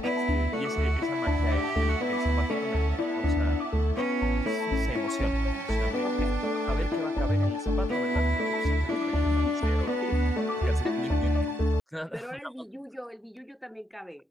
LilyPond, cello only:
\new Staff \with { instrumentName = "Cello" } { \time 4/4 \key d \major \tempo 4 = 122 e'4 fis'4 e'4 g'8. fis'16 | e'4 cis'4 b4. r8 | cis'4 e'4 cis'4. e'8 | d'2. r4 |
e'2 d'2 | b4 a4 a4. r8 | }